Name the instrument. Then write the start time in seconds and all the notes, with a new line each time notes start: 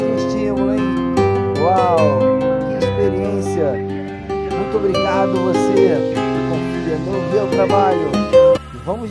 nylon-string guitar
Already playing: C3 C4 G#4
0.00 F3
0.18 F4
0.57 C4
0.77 F3
0.97 F4
1.17 G2 G4
1.35 B3
1.55 G3 D5
1.76 D3 B4
1.97 G#2 C5
2.21 C4
2.41 D#3
2.61 D#4
2.81 G2 B4
3.03 D4
3.24 G3
3.46 G4
3.90 D4
4.08 G3
4.29 G4
4.51 C3 G4
4.73 D#4
4.93 G3 D5
5.14 C4
5.36 C5
5.54 D#4 G#4
5.76 G3 A#4
5.95 C4
6.15 C3 G#4
6.35 F4
6.53 F3
6.74 F4
7.13 F3
7.31 C4
7.52 F4 A#4
7.69 G#2 G#4
7.91 F4
8.13 G#3 D#5
8.33 D#3 C5
8.55 A#2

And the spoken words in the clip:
de estímulo, hein? Uau, que experiência! Muito obrigado você que confia no meu trabalho. Vamos